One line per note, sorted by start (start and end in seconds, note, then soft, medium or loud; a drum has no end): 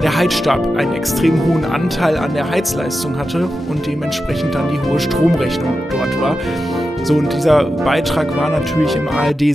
0.00 0.41 A#1 medium
0.00 1.04 F3 medium
0.00 1.04 G3 medium
0.00 1.04 A#3 medium
0.00 1.04 D4 medium
0.00 0.26 D4 medium
0.00 0.77 D5 loud
0.00 concert bass drum medium
0.00 snare medium
0.00 crash soft
0.14 snare medium
0.27 0.37 F3 medium
0.27 0.37 G3 medium
0.27 0.40 E4 medium
0.27 snare medium
0.54 1.02 A#1 medium
0.54 0.83 F4 medium
0.54 concert bass drum medium
0.81 0.91 F3 medium
0.81 0.91 G3 medium
0.81 1.09 D4 medium
0.81 1.08 A#4 medium
0.81 snare soft
1.08 1.55 C2 medium
1.08 1.60 E3 medium
1.08 1.58 G3 medium
1.08 1.58 A#3 medium
1.08 1.60 C4 medium
1.08 1.34 E4 medium
1.08 1.58 A4 medium
1.08 concert bass drum medium
1.08 snare medium
1.35 1.44 E3 medium
1.35 1.44 A#3 medium
1.35 1.59 F4 medium
1.61 2.09 C2 medium
1.61 2.11 E3 medium
1.61 2.11 G3 medium
1.61 2.11 A#3 medium
1.61 2.11 C4 medium
1.61 1.74 E4 medium
1.61 2.12 G4 medium
1.61 concert bass drum medium
1.61 snare medium
1.88 1.97 E3 medium
1.88 1.97 A#3 medium
1.88 2.01 D4 medium
1.88 snare soft
2.15 2.62 F2 medium
2.15 4.02 F3 medium
2.15 3.98 A3 medium
2.15 3.72 C4 medium
2.15 2.60 C4 medium
2.15 3.72 F4 medium
2.15 concert bass drum medium
2.15 snare medium
2.29 snare soft
2.42 2.51 F3 soft
2.42 2.51 A3 medium
2.42 snare soft
2.68 3.16 F2 medium
2.68 3.23 A3 medium
2.68 concert bass drum medium
2.95 3.05 F3 medium
2.95 3.05 A3 soft
2.95 snare soft
3.21 3.69 F2 medium
3.21 3.75 C4 medium
3.21 concert bass drum medium
3.21 snare medium
3.48 3.58 F3 medium
3.48 3.58 A3 soft
3.75 4.23 F2 medium
3.75 4.25 A3 medium
3.75 3.81 C5 medium
3.75 3.88 C5 medium
3.75 concert bass drum medium
3.75 snare medium
4.02 4.12 F3 soft
4.02 4.12 A3 soft
4.02 4.27 E5 medium
4.28 4.74 F2 medium
4.28 4.78 D5 medium
4.28 4.83 D5 medium
4.28 concert bass drum medium
4.28 crash medium
4.56 4.65 F3 medium
4.56 4.65 A3 medium
4.56 4.66 A3 medium
4.56 4.66 C4 medium
4.56 4.66 F4 medium
4.56 snare soft
4.82 5.27 C2 medium
4.82 5.11 F4 medium
4.82 5.36 C5 medium
4.82 5.32 C5 medium
4.82 5.36 C5 loud
4.82 concert bass drum medium
4.82 snare medium
4.96 snare medium
5.09 5.19 F3 medium
5.09 5.19 A3 medium
5.09 5.20 A3 medium
5.09 5.20 C4 medium
5.09 5.36 E4 medium
5.09 5.19 F4 medium
5.09 snare medium
5.35 5.80 F2 medium
5.35 5.86 D4 medium
5.35 5.60 A4 medium
5.35 5.61 A4 medium
5.35 concert bass drum medium
5.62 5.72 F3 medium
5.62 5.72 A3 medium
5.62 5.73 A3 medium
5.62 5.73 C4 medium
5.62 5.73 F4 medium
5.62 5.87 A#4 medium
5.62 5.74 A#4 medium
5.62 5.88 A#4 medium
5.62 snare soft
5.89 6.34 C2 medium
5.89 6.15 C4 medium
5.89 6.43 C5 medium
5.89 6.39 C5 medium
5.89 6.40 C5 loud
5.89 concert bass drum medium
5.89 snare medium
6.03 snare medium
6.16 6.25 F3 medium
6.16 6.25 A3 medium
6.16 6.26 A3 medium
6.16 6.26 C4 medium
6.16 6.29 E4 medium
6.16 6.26 F4 medium
6.16 snare medium
6.42 6.87 F2 medium
6.42 6.93 F4 medium
6.42 7.76 A#4 medium
6.42 7.73 A#4 medium
6.42 concert bass drum medium
6.70 6.79 F3 medium
6.70 6.79 A#3 medium
6.70 6.79 D4 medium
6.70 6.79 F4 medium
6.70 snare soft
6.96 7.36 F2 medium
6.96 7.09 G4 medium
6.96 concert bass drum medium
6.96 snare medium
7.10 snare medium
7.23 7.33 F3 medium
7.23 7.33 A#3 medium
7.23 7.33 D4 medium
7.23 7.33 F4 medium
7.23 7.48 F4 medium
7.23 snare medium
7.50 7.94 F2 medium
7.50 8.58 D4 medium
7.50 concert bass drum medium
7.76 7.86 F3 medium
7.76 7.86 A#3 medium
7.76 7.86 D4 medium
7.76 7.86 F4 medium
7.76 snare soft
8.02 8.48 F2 medium
8.02 8.08 A#4 medium
8.02 8.28 A#4 medium
8.02 8.16 A#4 medium
8.02 concert bass drum medium
8.02 snare medium
8.17 snare medium
8.29 8.40 F3 medium
8.29 8.39 A#3 medium
8.29 8.39 D4 medium
8.29 8.40 D4 medium
8.29 8.39 F4 medium
8.29 8.54 D5 medium
8.29 8.55 D5 medium
8.29 snare medium
8.55 9.01 E2 medium
8.55 8.83 E4 medium
8.55 9.06 C5 medium
8.55 9.10 C5 medium
8.55 9.10 C5 loud
8.55 concert bass drum medium
8.55 crash soft
8.83 8.93 G3 medium
8.83 8.93 A#3 medium
8.83 8.93 C4 medium
8.83 8.93 G4 medium
8.83 8.95 G4 medium
8.83 snare soft
9.09 9.30 E2 medium
9.09 9.30 D4 medium
9.09 9.30 A#4 medium
9.09 9.30 A#4 loud
9.09 concert bass drum medium
9.09 snare medium
9.24 snare medium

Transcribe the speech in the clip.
der Heizstab einen extrem hohen Anteil an der Heizleistung hatte und dementsprechend dann die hohe Stromrechnung dort war So, und dieser Beitrag war natürlich im ARD